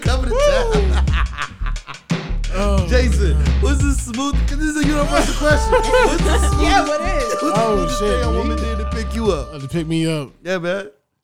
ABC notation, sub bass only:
X:1
M:4/4
L:1/16
Q:"Swing 16ths" 1/4=88
K:Cmix
V:1 name="Sub bass" clef=bass
D,,,4 C,,2 G,,, z2 D,,, z3 D,,,2 C,,- | C,,4 C,,2 G,,, z2 A,,, D,,, z D,,,2 D,,,2 | D,,,4 C,,2 G,,, z2 D,,, z3 D,,,2 C,,- | C,,4 C,,2 G,,, z2 A,,, D,,, z D,,,2 D,,,2 |]